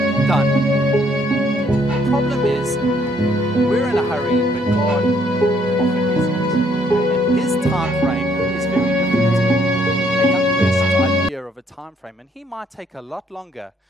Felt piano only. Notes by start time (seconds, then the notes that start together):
Already playing: F#2 C#4 G#4
0.17 C#3
0.55 C#4
0.93 G#4
1.31 C#4
1.68 C#2
2.06 B3
2.43 G#4
2.81 B3
3.18 G#2
3.55 B3
3.93 G#4
4.30 B3
4.66 G#2
5.03 B3
5.41 G#4
5.79 B3
6.16 D#3
6.53 B3
6.90 G#4
7.28 B3
7.65 D#2
8.02 C#4
8.39 A#4
8.76 C#4
9.13 A#2
9.50 C#4
9.86 A#4
10.24 C#4
10.61 F#2
10.99 C#4